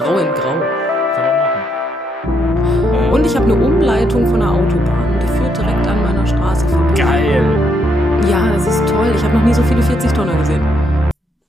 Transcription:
0.05 C2 C3 E3 G3 E4 G4 C5
0.33 C2
0.61 C2 D5
0.89 C2 E5
1.16 C2
1.44 C2
1.72 C2
2.00 C2
2.28 A#1 A#2 D3 F3 D4 E4 F4
2.55 A#1 F4
2.83 A#1 A4
3.11 A#1 A#4
3.39 A#1 G4
3.67 A#1
3.94 A#1
4.22 A#1 F4
4.50 A#1 E4
4.78 A#1
5.05 A#1
5.33 A#1
5.61 A#1
5.89 A#1
6.16 A#1
6.44 A#1
6.72 D2 A2 D4 E4 F4
6.93 G4
7.00 D2 F4
7.27 D2 A4
7.55 D2 G4
7.83 D2 F4
8.11 D2
8.39 D2
8.67 D2 A4
8.94 D2 C4
9.22 D2
9.50 D2
9.78 D2
10.05 D2
10.33 D2
10.61 D2
10.89 D2

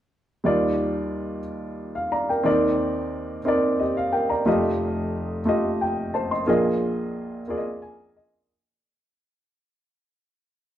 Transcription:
0.44 D#2 D#3 G3 D#4 F4 D5
1.95 F5
2.12 D5 A#5
2.29 A#4 G5
2.44 D#2 D#3 C4 D#4 A#4 D5
3.45 C4 D#4 A#4 D5
3.80 G4 D#5
3.97 F5
4.12 A#4 G5
4.30 D5 A#5
4.45 F1 F2 A3 F4 G4 D#5
5.45 A3 F4 G4 D#5
5.81 G5
6.14 C5 A5
6.31 D#5 C6
6.47 A#1 A#2 A#3 F4 G#4 D#5
7.48 A#3 F4 G#4 D5
7.57 D#5
7.82 G#5
8.17 D#5

